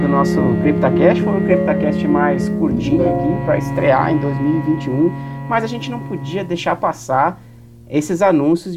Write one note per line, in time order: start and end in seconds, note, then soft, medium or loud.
0.00 0.35 C#2 medium
0.00 2.40 F3 soft
0.00 0.11 G#3 soft
0.00 0.93 F4 soft
0.00 1.50 C#5 soft
0.11 0.54 G#3 soft
0.37 0.82 G#2 soft
0.64 1.10 G#3 soft
0.93 1.39 F4 soft
1.21 1.68 G#3 soft
1.50 1.98 C#5 soft
1.80 2.28 G#3 soft
2.09 2.58 F4 soft
2.39 2.70 G#3 soft
2.69 6.30 A#1 soft
2.69 6.29 C#3 soft
2.78 6.37 A#2 soft
2.85 6.45 C#4 soft
2.91 6.51 F4 soft
2.99 6.58 C5 soft
3.05 6.65 F5 soft